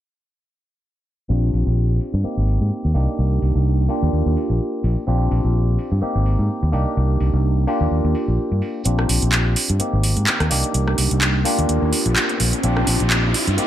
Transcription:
1.29 A#1 C4 D4 F4 G4
1.53 A#1, open hi-hat
1.66 A#1
2.00 open hi-hat
2.14 G2
2.23 A#3 C4 D#4 G4, muted fingered electric bass stroke
2.37 G#1
2.48 open hi-hat
2.61 G#2
2.85 D#2
2.94 C2 A#3 D4 D#4 G4, open hi-hat
3.19 C2
3.42 C2, open hi-hat
3.55 C2
3.89 A#3 D4 F4 G4, open hi-hat
4.02 D#2
4.13 D#2
4.26 D#2
4.37 open hi-hat
4.50 A#1
4.84 A#1, open hi-hat
5.07 A#1 C4 D4 F4 G4
5.31 A#1, open hi-hat
5.44 A#1
5.79 open hi-hat
5.92 G2
6.01 A#3 C4 D#4 G4, muted fingered electric bass stroke
6.15 G#1
6.26 open hi-hat
6.39 G#2
6.63 D#2
6.72 C2 A#3 D4 D#4 G4, open hi-hat
6.97 C2
7.20 C2, open hi-hat
7.33 C2
7.67 A#3 D4 F4 G4, open hi-hat
7.81 D#2
7.91 D#2
8.04 D#2
8.15 open hi-hat
8.28 A#1
8.51 G2
8.62 open hi-hat
8.85 A#1 C4 D4 F4 G4, closed hi-hat, riser
8.99 cross-stick
9.09 A#1, open hi-hat
9.22 A#1, closed hi-hat
9.32 clap, closed hi-hat
9.56 open hi-hat
9.69 G2, closed hi-hat
9.79 A#3 C4 D#4 G4, muted fingered electric bass stroke, closed hi-hat
9.93 G#1
10.03 open hi-hat
10.17 G#2, closed hi-hat
10.27 clap, closed hi-hat
10.40 D#2, cross-stick, closed hi-hat
10.50 C2 A#3 D4 D#4 G4, open hi-hat
10.64 closed hi-hat
10.74 C2, closed hi-hat
10.88 cross-stick
10.98 C2, open hi-hat
11.11 C2, closed hi-hat
11.21 clap, closed hi-hat
11.44 A#3 D4 F4 G4, open hi-hat
11.58 D#2, closed hi-hat
11.69 D#2, closed hi-hat
11.82 D#2
11.93 open hi-hat
12.06 A#1, closed hi-hat
12.16 clap, closed hi-hat
12.29 closed hi-hat
12.40 A#1, open hi-hat
12.53 closed hi-hat
12.63 A#1 C4 D4 F4 G4, closed hi-hat
12.77 cross-stick
12.87 A#1, open hi-hat
13.00 A#1, closed hi-hat
13.10 clap, closed hi-hat
13.34 open hi-hat
13.47 G2, closed hi-hat
13.57 A#3 C4 D#4 G4, muted fingered electric bass stroke, closed hi-hat

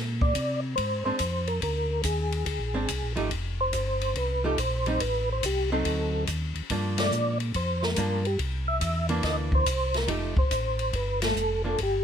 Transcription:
Already playing: A#2
0.21 D5, kick
0.35 C3, kick, hi-hat pedal, ride
0.76 G#2 C5, kick, ride
1.05 G#2 G#3 C4 D4 C5
1.19 F2, kick, hi-hat pedal, ride
1.47 A#4, ride
1.62 D2 A#4, kick, ride
2.03 D#2 G#4, kick, hi-hat pedal, ride
2.32 ride
2.46 D2 G#4, kick, ride
2.59 A#1
2.74 G#1 G#3 C4 D4
2.88 C2, kick, hi-hat pedal, ride
3.02 A#1
3.16 G#1 F3 A3 D#4 G4, ride
3.31 F1, kick, ride
3.61 C5
3.73 G1, kick, hi-hat pedal, ride
4.01 ride
4.15 C2 B4, kick, ride
4.44 F3 A3 D#4 G4 A4
4.58 A#1 C5, kick, hi-hat pedal, ride
4.86 G3 C4 D#4, ride
5.00 A1 B4, kick, ride
5.32 C5
5.43 C2 G4, kick, hi-hat pedal, ride
5.72 F#3 C4 D#4 A4
5.85 D2, kick, ride
6.27 D#2, kick, hi-hat pedal, ride
6.55 D#2, ride
6.70 G2 F3 A#3 D4, kick, ride
6.98 D5, snare, ride
7.11 A#2, hi-hat pedal
7.40 ride
7.54 F2 C5, kick, ride
7.83 A#4, snare
7.96 G2 F3 A#3 D4, kick, hi-hat pedal, ride
8.25 G4, ride
8.39 C2, kick, ride
8.68 E5
8.81 E2, kick, hi-hat pedal, ride
9.09 E3 A#3 D4, ride
9.23 D2 D#5, kick, snare, ride
9.52 C5, kick
9.66 C2, kick, hi-hat pedal, ride
9.94 A#4, snare, ride
10.08 F1 F3 A3 D#4 G4, kick, ride
10.36 F1 C5, kick
10.51 A1, kick, hi-hat pedal, ride
10.79 ride
10.93 G1 B4, kick, ride
11.22 A4, snare, ride
11.35 F1, hi-hat pedal
11.64 F3 A#3 D4
11.69 A4
11.78 G1, kick, ride
11.83 G4

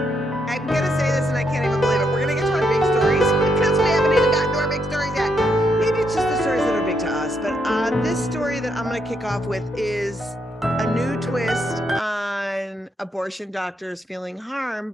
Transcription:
Already playing: D#1 D#2 A3 B3 C#4 D#4 B4 F#5 B5 F#6
0.32 B5
0.68 F#1 D#4
1.09 B4
1.47 A5
1.64 G4
1.82 B4 B5
2.24 F#6
2.42 G4
2.62 A4 B5
2.81 F#4
3.01 G1 G4
3.21 B4
3.41 A4 B4
3.60 B4
3.79 A4 G5
3.98 C5
4.17 B4 B5
4.59 E6
5.00 B5
5.17 G4
5.37 A1 A4
5.79 C5
6.17 F#4 F#5
6.39 E4
6.58 D4 C6
7.06 F#6
7.47 C4 C6
7.69 A3
7.92 B1 B3
8.40 B4
8.85 E5 G5
9.30 B1
9.73 B4
10.20 D#5 F#5
10.62 E1 E2 E5 E6
10.85 B3
11.06 G4
11.28 B4
11.48 G4 F#5 F#6
11.70 E4
11.89 G4 G5 G6

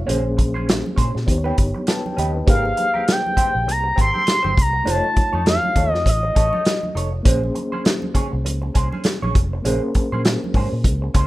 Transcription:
Already playing: F#3
0.06 A#1 A#3 C#4 G#4 C5, closed hi-hat, muted conga, low conga
0.11 C5
0.37 muted clean electric guitar stroke, kick, closed hi-hat, high conga
0.54 C#4 G#4 C5, high conga
0.67 muted clean electric guitar stroke, snare, closed hi-hat
0.86 high conga
0.96 A#2 C#4 G#4 C5, kick, closed hi-hat, low conga
1.15 A#2, muted clean electric guitar stroke, snare
1.25 D#2 B3 D#4, muted clean electric guitar stroke, kick, closed hi-hat, muted conga
1.29 G4 C5
1.38 C#5
1.44 C#4 G4 B4, muted conga
1.57 G1, muted clean electric guitar stroke, kick, closed hi-hat
1.74 muted clean electric guitar stroke, high conga
1.87 B4 G5 A5, muted clean electric guitar stroke, snare, closed hi-hat
2.06 G5, high conga
2.17 D#2 C#4 G4 B4 D#5, closed hi-hat, low conga
2.34 D#4 B4, muted clean electric guitar stroke
2.45 G#1 A#3 C4 G4 A#4, kick, closed hi-hat, muted conga, low conga
2.50 G#4 C5 F5
2.65 muted conga
2.76 muted clean electric guitar stroke, closed hi-hat, high conga
2.94 C4 G4 A#4, high conga
3.07 muted clean electric guitar stroke, snare, closed hi-hat
3.12 G5
3.26 muted conga, high conga
3.37 C4 G4 C5, muted fingered electric bass stroke, kick, closed hi-hat, low conga
3.54 A#1, muted clean electric guitar stroke
3.67 C2, muted clean electric guitar stroke, closed hi-hat, muted conga
3.71 A#5
3.84 muted clean electric guitar stroke
3.96 G#1 C4 G4 A#4, kick, closed hi-hat
4.01 C6
4.13 C4 G4 A#4, high conga
4.27 snare, closed hi-hat
4.43 G1 C4 G4 C5, muted conga, high conga
4.55 C2, muted clean electric guitar stroke, kick, closed hi-hat
4.61 A#5
4.73 muted clean electric guitar stroke
4.84 F1 A3 D#4 F4 A4 C#5, closed hi-hat, muted conga, low conga
4.90 C#5 A5
5.04 muted conga
5.16 muted clean electric guitar stroke, muted fingered electric bass stroke, kick, closed hi-hat, high conga
5.33 F2 D#4 A4 C#5, high conga
5.46 F5, snare, closed hi-hat
5.63 muted conga, high conga
5.76 D#2 D#4 A4 C#5, kick, closed hi-hat, low conga
5.91 F2 D#5, snare
6.06 A1 D#5, muted clean electric guitar stroke, kick, closed hi-hat
6.23 muted clean electric guitar stroke, muted conga
6.35 A1 D#4 A4 C#5, kick, closed hi-hat
6.52 D#4 A4 C#5, high conga
6.65 snare, closed hi-hat
6.83 muted conga, high conga
6.95 F1 D#4 A4 C#5, closed hi-hat
7.12 muted clean electric guitar stroke
7.23 A#1 A#3 C#4 G#4 C5, kick, closed hi-hat, low conga
7.27 G#4 C5
7.43 muted conga
7.54 muted clean electric guitar stroke, closed hi-hat, high conga
7.72 C#4 G#4 C5, high conga
7.85 muted clean electric guitar stroke, snare, closed hi-hat
8.02 high conga
8.14 C#4 G#4 C#5, muted fingered electric bass stroke, kick, closed hi-hat, low conga
8.32 C2, muted clean electric guitar stroke
8.45 C#2, muted clean electric guitar stroke, closed hi-hat, muted conga
8.62 muted clean electric guitar stroke, muted conga
8.75 C2 C#4 G#4 C5, kick, closed hi-hat
8.92 C#4 G#4 C5, high conga
9.04 muted clean electric guitar stroke, snare, closed hi-hat, muted conga
9.22 A#1 C#4 G#4 C#5, muted conga, high conga
9.35 F1, muted clean electric guitar stroke, kick, closed hi-hat
9.53 muted clean electric guitar stroke
9.62 A#1 A#3 C#4 G#4, closed hi-hat, muted conga, low conga
9.66 G#4 A#4 C5
9.95 muted clean electric guitar stroke, muted fingered electric bass stroke, kick, closed hi-hat, high conga
10.12 A#2 C#4 G#4 C5, high conga
10.25 muted clean electric guitar stroke, snare, closed hi-hat, muted conga
10.44 muted conga, high conga
10.54 G#2 C#4 G#4 C5, kick, open hi-hat, low conga
10.72 A#2, muted clean electric guitar stroke
10.84 C#2, kick, closed hi-hat, muted conga
11.02 muted clean electric guitar stroke
11.14 C#2 C#4 G#4 C5, kick, closed hi-hat

